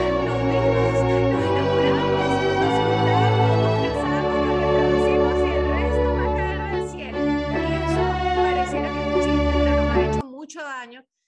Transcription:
Already playing: B1 F#3 C#4 E4 F#4 A#4 D5
0.21 A#1 E3 F#4 A#4 C#5
0.61 E3
1.01 F#3
1.39 G1 G3 E4 G4 B4
2.20 G5
2.63 A1 E3 A4 F#5
3.51 E5
3.95 D2 F#3 D4 F#4 A4 D5
5.32 F#4
5.79 B4
6.27 A4
6.71 D2 F#4 A4
7.13 D4 F#4 A4 D5
7.53 E4 F#4 A4 E5
7.94 D2 F#4 A4 F#5
8.35 F#4 A4
8.74 D4 F#4 A4 D5
9.13 D2 F#4 D5
9.54 F#4 D5
9.93 A3 F#4 A4 D5

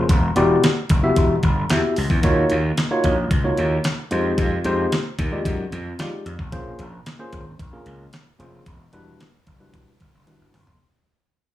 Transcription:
0.09 E1, kick, closed hi-hat
0.36 E1 B3 E4 F#4 G4 D5, closed hi-hat
0.64 snare, clap, closed hi-hat
0.89 F#1, kick, closed hi-hat
1.03 B3 E4 F#4 G4 E5
1.16 E1, kick, closed hi-hat
1.43 G1, kick, closed hi-hat
1.70 E2 B3 E4 F#4 G4 E5, snare, clap, closed hi-hat
1.96 C#2, open hi-hat
2.10 E2, kick
2.23 D#2 A#3 D#4 F4 F#4 C#5, kick, closed hi-hat
2.50 D#2, closed hi-hat
2.77 snare, clap, closed hi-hat
2.91 A#3 D#4 F4 F#4 C#5
3.04 A#1, kick, closed hi-hat
3.31 C#2, kick, closed hi-hat
3.44 A#3 D#4 F4 F#4 C#5
3.57 D#2, closed hi-hat
3.84 snare, clap, closed hi-hat
4.11 F2 G#3 D#4 F4 G4 C5, closed hi-hat
4.38 F2, kick, closed hi-hat
4.64 F2 G#3 D#4 F4 G4 C5, closed hi-hat
4.92 snare, clap, closed hi-hat
5.19 D#2, kick, closed hi-hat
5.31 G#3 D#4 F4 G4 D5
5.45 F#2, kick, closed hi-hat
5.72 F2, closed hi-hat
5.99 F3 G#3 D#4 F4 G4 D5, snare, clap, closed hi-hat
6.26 F2, closed hi-hat
6.39 B1, kick
6.52 A#1 A#3 C#4 F4 G#4 C5, kick, closed hi-hat
6.79 A#1, closed hi-hat
7.06 snare, clap, closed hi-hat
7.19 A#3 C#4 F4 G#4 C5
7.33 G#1, kick, closed hi-hat
7.59 A#1, kick, closed hi-hat
7.73 A#3 C#4 F4 G#4 A#4
7.86 C#2, closed hi-hat
8.13 snare, clap, closed hi-hat
8.39 F1 A#3 C#4 F4 G#4 C5, closed hi-hat
8.66 E1, kick, closed hi-hat
8.93 E1 G3 D4 E4 F#4 B4, closed hi-hat
9.20 snare, clap, closed hi-hat
9.47 F#1, kick, closed hi-hat
9.59 G3 D4 E4 F#4 B4
9.74 E1, kick, closed hi-hat
10.00 G1, kick, closed hi-hat
10.14 F#1
10.27 G3 D4 E4 F#4 B4, closed hi-hat, high tom
10.41 G1
10.54 F#1, mid tom, open hi-hat
10.67 F1, floor tom

